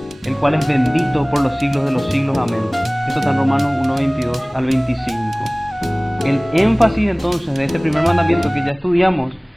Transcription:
Already playing: F#1
0.11 ride
0.22 G#1, ride
0.28 C#5
0.48 D#3 G#3 C#4 F#4 F5
0.60 A#1, snare, hi-hat pedal, ride
0.64 F#5
0.84 D#3 G#3 C#4 D#4, kick, ride
0.97 C2, ride
1.24 F5
1.34 C#2, hi-hat pedal, ride
1.60 ride
1.71 D#2, ride
1.76 D#5
1.85 snare
1.96 F3 A#3 D#4 G#4, snare
2.08 G#2, snare, hi-hat pedal, ride
2.33 F3 A#3 D#4 G#4, kick, ride
2.45 F#2, ride
2.50 C#5
2.72 F5, snare
2.83 A#2 F#5, hi-hat pedal, ride
3.10 snare, ride
3.21 G#2 F3 A#3 D#4 G#4, ride
3.47 F5
3.58 F#2, hi-hat pedal, ride
3.84 ride
3.96 D#2 D#5, ride
4.22 ride
4.33 C#2, hi-hat pedal, ride
4.70 B1 E5, ride
4.98 F#5
5.07 A1, hi-hat pedal, ride
5.12 G#5
5.33 ride
5.45 F#1, ride
5.71 F#5
5.81 G#1 F#3 B3 E4 G#4, hi-hat pedal, ride
6.19 A1 C#4 F#4 G#4 A4, ride
6.23 E5
6.57 B1, hi-hat pedal, ride
6.81 E3 A3 D4 E4, ride
6.94 C#2
7.18 snare
7.31 D2, hi-hat pedal, ride
7.55 ride
7.68 E2 F#3 B3 E4 G#4, ride
7.92 E5, ride
8.05 F#2 G#5, hi-hat pedal, ride
8.28 D3 G#3 C#4 E4 F5
8.42 G#2, ride
8.47 F#5

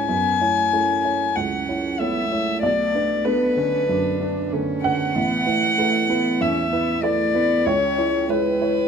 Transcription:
Already playing: G#2 G#3 E4 B4 C#5 G#5
0.08 F#2 B3
0.41 A3 E4 C#5
0.72 A3 C#4 E4 C#5
1.04 E4 C#5
1.35 C#2 C#4 F#5
1.69 E4 C#5
1.99 A3 B3 E4 C#5 E5
2.32 A3 E4 C#5
2.63 B1 D5
2.95 D4 B4
3.25 A3 B3 D4 B4
3.57 D3 C#4 B4
3.89 F#2 D4
4.20 D4 B4
4.53 D3 A3 C#4 B4
4.84 D3 B4 F#5
5.15 A1 B3
5.46 A3 E4 B4
5.77 A3 E4 B4
6.09 B3 E4 B4
6.41 E2 C#4 E5
6.72 B3 E4 B4
7.03 A3 E4 B4 D5
7.34 B3 E4 B4
7.66 C#2 C#4 C#5
7.98 E4 C#5
8.29 G#3 E4 B4 C#5
8.61 E4 C#5

